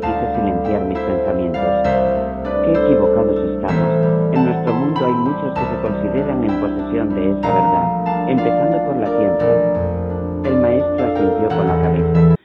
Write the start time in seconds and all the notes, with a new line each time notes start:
Already playing: A3 E4 A4 C5 E5
0.02 D2 F5 A5
0.34 G3
0.64 C4 E5 G5
0.95 E4 C5 E5
1.25 C4
1.54 G3 D5 F5
1.84 C2 C5 E5
2.15 A3
2.44 D4 B4 D5
2.74 E4 A4 C5
3.05 D4
3.36 A3
3.68 A1 C5 E5
4.03 G3
4.35 C4 F#5 A5
4.67 E4 A5 C6
4.95 C4 G5 B5
5.25 G3
5.55 C2 E5 A5
5.86 G3
6.17 D4
6.48 E4 E5 G5
6.79 D4
7.10 G3
7.43 A#1 F5 A#5
7.74 A3
8.05 D4 F5 A5
8.37 F4 D5 F5
8.71 D4
9.05 A3 A#4 D5
9.39 A#1 A#4 D5
9.74 F2
10.10 D4
10.44 F4 D5
10.80 D4
10.98 A4 F5
11.15 A3 A#4 G5
11.50 A1 A4 F#5
11.67 E2
11.83 E3
11.99 C4
12.14 E3 A4 E5
12.30 E4